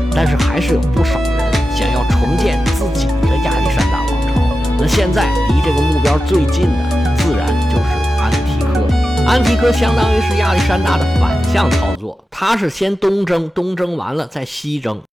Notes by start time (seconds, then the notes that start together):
Already playing: B1 D3 B3 F#4 B4 D5
0.12 B3 D5, closed hi-hat, mid tom
0.26 F#5, closed hi-hat
0.40 D4, kick, clap, closed hi-hat
0.54 D6
0.68 B3 B4, closed hi-hat
0.83 closed hi-hat, mid tom
0.96 A1 C#3 E4 B4 E5, kick, closed hi-hat
1.11 C#5
1.25 closed hi-hat
1.39 A5, closed hi-hat
1.53 D4 E4 A4 A5, kick, clap, closed hi-hat, mid tom
1.81 C#4 B4, closed hi-hat
1.96 C#5, closed hi-hat
2.10 B3 G#5, kick, closed hi-hat
2.24 A5, mid tom
2.38 B3 A4, closed hi-hat
2.53 closed hi-hat
2.66 E4 B4, kick, clap, closed hi-hat
2.81 C#5
2.95 C#4, closed hi-hat, mid tom
3.00 A4
3.09 A5, closed hi-hat
3.23 E4 A4 A5, kick, closed hi-hat
3.51 B4, closed hi-hat
3.66 C#5, closed hi-hat, mid tom
3.80 D4 B5, kick, clap, closed hi-hat
3.94 A5
4.08 C#4 A4 A5, closed hi-hat
4.22 closed hi-hat
4.36 B3 B4, kick, closed hi-hat, mid tom
4.51 C#5
4.64 B3, closed hi-hat
4.79 A4, closed hi-hat
4.93 E4 C#6, kick, clap, closed hi-hat
5.07 mid tom
5.21 C#4 A4 B5, closed hi-hat
5.35 B4, closed hi-hat
5.49 D2 D3 F#4 A5, kick, closed hi-hat
5.63 D6, mid tom
5.78 A4, closed hi-hat
5.92 closed hi-hat
6.06 D4 D5, kick, clap, closed hi-hat
6.18 F#4 F#5
6.33 A3 C#4, closed hi-hat, mid tom
6.49 D6, closed hi-hat
6.63 B3 A4 G#5, kick, closed hi-hat
6.91 B3 D5, closed hi-hat
7.05 F#5, closed hi-hat, mid tom
7.19 D4 F#5, kick, clap, closed hi-hat
7.34 D6
7.48 B3 A4 A5, closed hi-hat
7.62 closed hi-hat
7.76 F#4 D5 G#5, kick, closed hi-hat, mid tom
7.90 F#5
8.04 closed hi-hat
8.18 D6, closed hi-hat
8.32 D4 A4, kick, clap, closed hi-hat
8.47 mid tom
8.61 C#4 D5, closed hi-hat
8.75 F#5, closed hi-hat
8.89 B3 F#5, kick, closed hi-hat
9.04 D6
9.17 B3 A4, closed hi-hat, mid tom
9.32 closed hi-hat
9.45 D4 D5 E5, kick, clap, closed hi-hat
9.60 F#5
9.74 B3 G#5, closed hi-hat
9.88 D6, closed hi-hat, mid tom
10.02 E2 E3 F#4 G#4, kick, closed hi-hat
10.11 G#3
10.31 B4, closed hi-hat
10.45 E5, closed hi-hat
10.59 D4, kick, clap, closed hi-hat, mid tom
10.73 G#5
10.87 C#4 G#4 F#5, closed hi-hat
11.01 B4, closed hi-hat
11.15 B3 B4, kick, closed hi-hat
11.30 E5, mid tom
11.44 B3 E5, closed hi-hat
11.58 G#5, closed hi-hat
11.72 D4 G#4, kick, clap, closed hi-hat